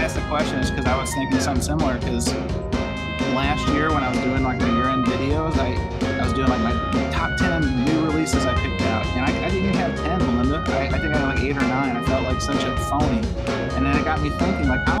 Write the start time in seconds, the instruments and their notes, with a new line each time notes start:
Already playing: fingered electric bass G#1, horn section D#4 F#4 A#4, harmonica G#5
0.14 upright piano G#3 C4 D#4, horn section C4 D#4 G#4, kick, closed hi-hat, muted conga
0.28 fingered electric bass A#1
0.38 fingered electric bass G#1, baritone saxophone F2, harmonica G#5, finger snap, snare, closed hi-hat, muted conga, high conga
0.50 upright piano G#3 C4 F4, high conga
0.62 fingered electric bass D2, baritone saxophone D#2, kick, closed hi-hat, muted conga, low conga
0.84 baritone saxophone D#2, fingered electric bass D#2, upright piano F#3 D#4 F4, harmonica C6, kick, snare, closed hi-hat, muted conga
1.08 fingered electric bass A#1, harmonica A#5, closed hi-hat
1.21 upright piano F#3 D#4 F4, high conga
1.32 fingered electric bass F2, finger snap, snare, closed hi-hat
1.55 fingered electric bass D#2, upright piano F#3 D#4 F4, kick, closed hi-hat, muted conga
1.66 low conga
1.79 fingered electric bass C#2, kick, snare, closed hi-hat, muted conga
2.01 fingered electric bass D#2, upright piano F#3 D#4 F#4 A#5, kick, closed hi-hat
2.26 fingered electric bass C#2, baritone saxophone F2, upright piano F#5, finger snap, snare, closed hi-hat, high conga
2.37 upright piano F#3 D#4 F4, high conga
2.49 fingered electric bass G1, baritone saxophone D#2, upright piano D#5, kick, closed hi-hat, muted conga, low conga
2.71 fingered electric bass G#1, baritone saxophone G#2, upright piano G#3 C4 D#4, harmonica C5, kick, snare, closed hi-hat, muted conga
2.96 fingered electric bass D#2, horn section C4 D#4 G#4, closed hi-hat
3.07 upright piano G#3 C4 D#4, high conga
3.19 fingered electric bass C2, horn section D#4 G#4 C5, finger snap, snare, closed hi-hat
3.42 upright piano G#3 C4 F#4, kick, closed hi-hat, muted conga, high conga
3.54 fingered electric bass A#1, low conga
3.64 fingered electric bass G#1, horn section C4 D#4 G#4, harmonica D#5, kick, snare, closed hi-hat
3.89 fingered electric bass A#1, upright piano G#3 C4 D#4, horn section C4 D#4 G#4, kick, closed hi-hat
4.00 harmonica F5, snare
4.13 fingered electric bass G#1, baritone saxophone F2, finger snap, snare, closed hi-hat, high conga
4.25 upright piano G#3 C4 D#4, high conga
4.37 baritone saxophone D#2, kick, closed hi-hat, muted conga, low conga
4.50 fingered electric bass C2
4.59 baritone saxophone D#2, fingered electric bass D#2, upright piano F#3 D#4 F4, harmonica D#5, kick, snare, closed hi-hat, muted conga
4.84 fingered electric bass A#1, closed hi-hat
4.95 upright piano F#3 D#4 F4, high conga
5.05 fingered electric bass F#1, harmonica C5, finger snap, snare, closed hi-hat
5.30 upright piano F#3 D#4 F4, harmonica A#4, kick, closed hi-hat
5.41 fingered electric bass F1, low conga
5.54 fingered electric bass F#1, kick, snare, closed hi-hat
5.76 fingered electric bass G#1, upright piano A#3 C#4 F#4, kick, closed hi-hat
5.89 snare
6.00 fingered electric bass F#1, baritone saxophone F2, harmonica C#5, finger snap, snare, closed hi-hat, high conga
6.11 upright piano A#3 C#4 F#4, high conga
6.23 fingered electric bass D2, baritone saxophone D#2, harmonica D#5, kick, closed hi-hat, muted conga, low conga
6.46 baritone saxophone D#2, fingered electric bass D#2, upright piano C#4 D#4 F#4, kick, snare, crash
6.70 kick, closed hi-hat
6.82 fingered electric bass F2, upright piano C#4 D#4 G#4, high conga
6.93 fingered electric bass D#2, finger snap, snare, closed hi-hat, muted conga
6.97 harmonica F5
7.16 upright piano C#4 D#4 F#4, harmonica F#5, kick, closed hi-hat, high conga
7.29 fingered electric bass C#2, low conga
7.39 fingered electric bass D#2, upright piano C4 F#4 G#4, kick, snare, closed hi-hat
7.62 fingered electric bass C2, kick, closed hi-hat, muted conga
7.66 harmonica G#5
7.74 fingered electric bass C2, upright piano C4 F#4 G#4, snare
7.86 baritone saxophone F2, finger snap, snare, closed hi-hat, high conga
7.99 upright piano C4 F#4 G#4, high conga
8.09 baritone saxophone D#2, fingered electric bass E2, harmonica F5, closed hi-hat, muted conga, low conga
8.32 baritone saxophone F2, fingered electric bass F2, upright piano D#4 F4 G#4, harmonica D#5, kick, snare, closed hi-hat
8.56 harmonica C5, kick, closed hi-hat, muted conga
8.68 fingered electric bass F#2, upright piano D#4 F4 A#4, high conga
8.79 finger snap, snare, closed hi-hat
9.03 fingered electric bass F2, upright piano D#4 F4 G#4, kick, closed hi-hat
9.15 low conga
9.27 fingered electric bass C#2, upright piano C#4 F4 A#4, kick, snare, closed hi-hat, muted conga
9.49 fingered electric bass F2, kick, closed hi-hat
9.62 fingered electric bass C#2, upright piano C#4 F4 A#4, snare
9.73 baritone saxophone F2, harmonica C#5, finger snap, snare, closed hi-hat, muted conga, high conga
9.86 upright piano C#4 F4 A#4, high conga
9.96 fingered electric bass D2, baritone saxophone D#2, harmonica D#5, closed hi-hat, muted conga, low conga
10.18 baritone saxophone D#2, fingered electric bass D#2, upright piano C#4 D#4 F#4, kick, snare, closed hi-hat, muted conga
10.44 kick, closed hi-hat, muted conga
10.55 fingered electric bass F2, upright piano C#4 D#4 F#4, high conga
10.66 fingered electric bass D#2, harmonica F5, finger snap, snare, closed hi-hat, muted conga
10.89 upright piano C#4 D#4 F#4, harmonica F#5, kick, closed hi-hat, high conga
11.01 fingered electric bass C#2, low conga
11.14 fingered electric bass D#2, upright piano C4 F#4 G#4, kick, snare, closed hi-hat
11.36 fingered electric bass C2, kick, closed hi-hat, muted conga
11.49 fingered electric bass C2, upright piano C4 F#4 G#4, snare
11.60 baritone saxophone F2, harmonica C5 D5 F5, finger snap, snare, closed hi-hat, muted conga, high conga
11.72 upright piano C4 F#4 G#4, high conga
11.83 baritone saxophone D#2, fingered electric bass E2, closed hi-hat, low conga
11.96 harmonica D#5
12.06 fingered electric bass F1, baritone saxophone F2, upright piano D#4 F4 G#4, harmonica C5, kick, snare, closed hi-hat, low conga
12.30 harmonica D#5, kick, closed hi-hat, muted conga
12.42 fingered electric bass A#1, upright piano D#4 F4 G#4, high conga
12.52 fingered electric bass G#1, finger snap, snare, closed hi-hat, muted conga
12.76 upright piano D#4 F4 G#4, kick, closed hi-hat
12.88 fingered electric bass F#1, low conga
12.99 fingered electric bass C#2, upright piano C#4 F4 A#4, kick, snare, closed hi-hat, muted conga
13.22 fingered electric bass A#1, kick, closed hi-hat, muted conga
13.34 fingered electric bass A#1, upright piano C#4 F4 C#5, snare
13.46 baritone saxophone F2, harmonica C#5, finger snap, snare, closed hi-hat, muted conga, high conga
13.58 upright piano C#4 F4 A#4, high conga
13.69 fingered electric bass D2, baritone saxophone D#2, harmonica D#5, closed hi-hat, muted conga, low conga
13.92 baritone saxophone D#2, fingered electric bass D#2, upright piano C#4 D#4 F#4, kick, snare, closed hi-hat, muted conga
14.16 kick, closed hi-hat
14.28 fingered electric bass F2, upright piano C#4 D#4 F4, high conga
14.39 fingered electric bass D#2, harmonica F5, finger snap, snare, closed hi-hat, muted conga
14.62 upright piano C#4 D#4 G#4, harmonica F#5, kick, closed hi-hat, muted conga, high conga
14.74 fingered electric bass C#2, low conga
14.86 fingered electric bass D#2, upright piano C4 F#4 G#4, kick, snare, closed hi-hat